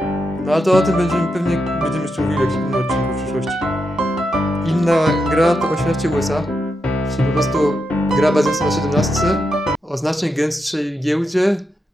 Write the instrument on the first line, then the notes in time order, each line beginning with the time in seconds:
grand piano
Already playing: G4 D5 G5
0.01 G1 G2
0.37 G3 B3 D4
0.72 D2 D3 E5 E6
0.93 D5 D6
1.10 G3 B3 D4 E5 C6 E6
1.45 C2 C3
1.66 E5 E6
1.81 G3 C4 E4 D5 D6
2.18 G1 G2
2.37 C5 C6
2.53 G3 C4 E4
2.73 D5 D6
2.89 C2 C3 C5 G5 C6
3.26 G3 C4 E4
3.47 F#5 F#6
3.61 G1 G2 E5 C6 E6
3.98 G3 C4 E4 C5 C6
4.17 E5 E6
4.33 G1 G2 D5 B5 D6
4.70 G3 B3 F4
4.91 C5 C6
5.06 D2 D3 B4 B5
5.26 E5 E6
5.43 G3 B3 F4 D5 D6
5.61 C5 G5 C6
5.78 C2 C3
6.12 G1 G2
6.47 G3 C4 E4
6.84 C2 C3
7.19 C2 C3
7.37 D5 D6
7.55 G3 C4 D#4 C5 C6
7.90 G1 G2
8.11 B4 B5
8.27 G3 C4 D#4
8.46 C5 C6
8.60 G1 G2 B4 G5 B5
8.97 D1 D2
9.16 E5 E6
9.33 G3 D4 G4
9.51 D5 D6
9.66 G1 G2 B4 B5